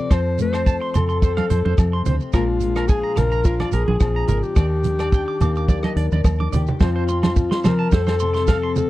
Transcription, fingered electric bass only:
0, 0, Header, 1, 2, 480
1, 0, Start_track
1, 0, Tempo, 557621
1, 97, Time_signature, 4, 2, 24, 8
1, 7659, End_track
2, 0, Start_track
2, 0, Title_t, "Fingered electric bass"
2, 0, Program_c, 0, 33
2, 95, Note_on_c, 0, 41, 90
2, 674, Note_off_c, 0, 41, 0
2, 819, Note_on_c, 0, 41, 88
2, 1204, Note_off_c, 0, 41, 0
2, 1300, Note_on_c, 0, 41, 99
2, 1400, Note_off_c, 0, 41, 0
2, 1427, Note_on_c, 0, 41, 100
2, 1516, Note_off_c, 0, 41, 0
2, 1533, Note_on_c, 0, 41, 92
2, 1727, Note_off_c, 0, 41, 0
2, 1781, Note_on_c, 0, 38, 92
2, 1881, Note_off_c, 0, 38, 0
2, 2014, Note_on_c, 0, 34, 85
2, 2594, Note_off_c, 0, 34, 0
2, 2739, Note_on_c, 0, 34, 93
2, 3124, Note_off_c, 0, 34, 0
2, 3215, Note_on_c, 0, 34, 100
2, 3318, Note_off_c, 0, 34, 0
2, 3346, Note_on_c, 0, 34, 97
2, 3436, Note_off_c, 0, 34, 0
2, 3448, Note_on_c, 0, 34, 92
2, 3645, Note_off_c, 0, 34, 0
2, 3692, Note_on_c, 0, 32, 94
2, 3796, Note_off_c, 0, 32, 0
2, 3929, Note_on_c, 0, 39, 100
2, 4511, Note_off_c, 0, 39, 0
2, 4653, Note_on_c, 0, 39, 95
2, 5041, Note_off_c, 0, 39, 0
2, 5132, Note_on_c, 0, 39, 86
2, 5237, Note_off_c, 0, 39, 0
2, 5269, Note_on_c, 0, 39, 102
2, 5359, Note_off_c, 0, 39, 0
2, 5377, Note_on_c, 0, 39, 97
2, 5571, Note_off_c, 0, 39, 0
2, 5625, Note_on_c, 0, 39, 93
2, 5724, Note_off_c, 0, 39, 0
2, 5860, Note_on_c, 0, 41, 99
2, 6438, Note_off_c, 0, 41, 0
2, 6589, Note_on_c, 0, 53, 105
2, 6778, Note_off_c, 0, 53, 0
2, 6821, Note_on_c, 0, 41, 105
2, 7591, Note_off_c, 0, 41, 0
2, 7659, End_track
0, 0, End_of_file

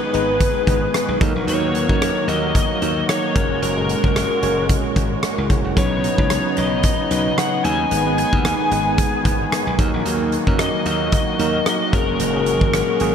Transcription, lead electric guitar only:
0, 0, Header, 1, 2, 480
1, 0, Start_track
1, 0, Tempo, 535714
1, 1327, Time_signature, 4, 2, 24, 8
1, 11780, End_track
2, 0, Start_track
2, 0, Title_t, "Lead electric guitar"
2, 0, Program_c, 0, 29
2, 0, Note_on_c, 0, 71, 82
2, 1051, Note_off_c, 0, 71, 0
2, 1340, Note_on_c, 0, 73, 92
2, 2051, Note_off_c, 0, 73, 0
2, 2055, Note_on_c, 0, 75, 96
2, 2282, Note_off_c, 0, 75, 0
2, 2293, Note_on_c, 0, 75, 96
2, 2736, Note_off_c, 0, 75, 0
2, 2772, Note_on_c, 0, 73, 85
2, 3216, Note_off_c, 0, 73, 0
2, 3252, Note_on_c, 0, 70, 82
2, 4173, Note_off_c, 0, 70, 0
2, 5181, Note_on_c, 0, 73, 82
2, 5894, Note_off_c, 0, 73, 0
2, 5898, Note_on_c, 0, 75, 81
2, 6339, Note_off_c, 0, 75, 0
2, 6376, Note_on_c, 0, 75, 77
2, 6610, Note_on_c, 0, 78, 89
2, 6618, Note_off_c, 0, 75, 0
2, 6849, Note_off_c, 0, 78, 0
2, 6852, Note_on_c, 0, 80, 95
2, 7330, Note_off_c, 0, 80, 0
2, 7341, Note_on_c, 0, 80, 92
2, 8738, Note_off_c, 0, 80, 0
2, 9494, Note_on_c, 0, 75, 100
2, 9714, Note_off_c, 0, 75, 0
2, 9738, Note_on_c, 0, 75, 94
2, 9963, Note_off_c, 0, 75, 0
2, 9974, Note_on_c, 0, 75, 100
2, 10698, Note_on_c, 0, 70, 74
2, 10712, Note_off_c, 0, 75, 0
2, 11780, Note_off_c, 0, 70, 0
2, 11780, End_track
0, 0, End_of_file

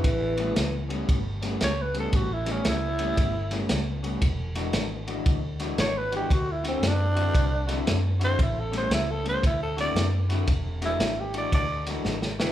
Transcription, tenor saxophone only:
0, 0, Header, 1, 2, 480
1, 0, Start_track
1, 0, Tempo, 522193
1, 36, Time_signature, 4, 2, 24, 8
1, 11505, End_track
2, 0, Start_track
2, 0, Title_t, "Tenor saxophone"
2, 0, Program_c, 0, 66
2, 0, Note_on_c, 0, 52, 102
2, 828, Note_off_c, 0, 52, 0
2, 1504, Note_on_c, 0, 73, 99
2, 1671, Note_on_c, 0, 71, 95
2, 1685, Note_off_c, 0, 73, 0
2, 1810, Note_off_c, 0, 71, 0
2, 1834, Note_on_c, 0, 69, 92
2, 1983, Note_on_c, 0, 66, 96
2, 1997, Note_off_c, 0, 69, 0
2, 2142, Note_on_c, 0, 64, 100
2, 2156, Note_off_c, 0, 66, 0
2, 2314, Note_on_c, 0, 61, 95
2, 2327, Note_off_c, 0, 64, 0
2, 2451, Note_off_c, 0, 61, 0
2, 2473, Note_on_c, 0, 64, 111
2, 3387, Note_off_c, 0, 64, 0
2, 5333, Note_on_c, 0, 73, 109
2, 5496, Note_on_c, 0, 71, 99
2, 5510, Note_off_c, 0, 73, 0
2, 5642, Note_off_c, 0, 71, 0
2, 5663, Note_on_c, 0, 67, 99
2, 5817, Note_on_c, 0, 66, 99
2, 5831, Note_off_c, 0, 67, 0
2, 5987, Note_on_c, 0, 64, 95
2, 6001, Note_off_c, 0, 66, 0
2, 6128, Note_off_c, 0, 64, 0
2, 6143, Note_on_c, 0, 60, 98
2, 6317, Note_on_c, 0, 62, 117
2, 6331, Note_off_c, 0, 60, 0
2, 7228, Note_off_c, 0, 62, 0
2, 7577, Note_on_c, 0, 72, 115
2, 7722, Note_off_c, 0, 72, 0
2, 7746, Note_on_c, 0, 64, 94
2, 7904, Note_on_c, 0, 69, 91
2, 7918, Note_off_c, 0, 64, 0
2, 8045, Note_off_c, 0, 69, 0
2, 8067, Note_on_c, 0, 72, 98
2, 8207, Note_off_c, 0, 72, 0
2, 8218, Note_on_c, 0, 64, 98
2, 8376, Note_on_c, 0, 69, 102
2, 8389, Note_off_c, 0, 64, 0
2, 8521, Note_off_c, 0, 69, 0
2, 8539, Note_on_c, 0, 72, 97
2, 8682, Note_off_c, 0, 72, 0
2, 8698, Note_on_c, 0, 64, 100
2, 8842, Note_off_c, 0, 64, 0
2, 8847, Note_on_c, 0, 69, 92
2, 8996, Note_off_c, 0, 69, 0
2, 9014, Note_on_c, 0, 74, 110
2, 9259, Note_off_c, 0, 74, 0
2, 9977, Note_on_c, 0, 64, 103
2, 10295, Note_on_c, 0, 67, 94
2, 10309, Note_off_c, 0, 64, 0
2, 10440, Note_off_c, 0, 67, 0
2, 10461, Note_on_c, 0, 74, 98
2, 10603, Note_off_c, 0, 74, 0
2, 10613, Note_on_c, 0, 74, 113
2, 10904, Note_off_c, 0, 74, 0
2, 11400, Note_on_c, 0, 52, 99
2, 11505, Note_off_c, 0, 52, 0
2, 11505, End_track
0, 0, End_of_file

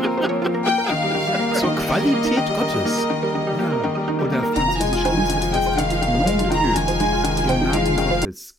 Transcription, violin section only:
0, 0, Header, 1, 2, 480
1, 0, Start_track
1, 0, Tempo, 487805
1, 651, Time_signature, 4, 2, 24, 8
1, 8119, End_track
2, 0, Start_track
2, 0, Title_t, "Violin section"
2, 0, Program_c, 0, 48
2, 0, Note_on_c, 0, 70, 79
2, 132, Note_off_c, 0, 70, 0
2, 643, Note_on_c, 0, 79, 94
2, 870, Note_off_c, 0, 79, 0
2, 883, Note_on_c, 0, 77, 93
2, 1591, Note_on_c, 0, 75, 79
2, 1607, Note_off_c, 0, 77, 0
2, 4001, Note_off_c, 0, 75, 0
2, 4482, Note_on_c, 0, 82, 84
2, 4709, Note_off_c, 0, 82, 0
2, 4735, Note_on_c, 0, 80, 88
2, 5447, Note_on_c, 0, 79, 84
2, 5453, Note_off_c, 0, 80, 0
2, 5689, Note_off_c, 0, 79, 0
2, 5691, Note_on_c, 0, 77, 84
2, 6411, Note_off_c, 0, 77, 0
2, 6411, Note_on_c, 0, 82, 91
2, 6634, Note_off_c, 0, 82, 0
2, 6649, Note_on_c, 0, 80, 93
2, 7366, Note_on_c, 0, 79, 80
2, 7370, Note_off_c, 0, 80, 0
2, 7604, Note_on_c, 0, 77, 86
2, 7608, Note_off_c, 0, 79, 0
2, 8119, Note_off_c, 0, 77, 0
2, 8119, End_track
0, 0, End_of_file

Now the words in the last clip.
Zur Qualität Gottes. Ja, oder französisch Schlimmstes, was es gibt, Nom de Dieu. Im Namen Gottes.